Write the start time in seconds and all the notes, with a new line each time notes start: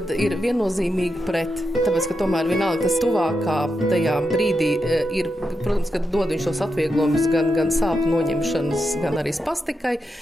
Already playing: A2 C#4 A4
0.19 A2 C#4
0.97 E2 E4
1.74 E2 B4
2.01 C#5
2.25 E4
2.51 E2 C#5
2.80 B4
3.03 E4
3.27 G#2
3.79 A2 B4
4.05 B2 F#4
4.30 B4
4.82 B2
5.60 B2
6.13 F#4
6.38 C#3
6.90 D#3 D4
7.13 E2 E4
7.92 E2 E4
8.44 B3
8.70 E2 G#4
9.12 A4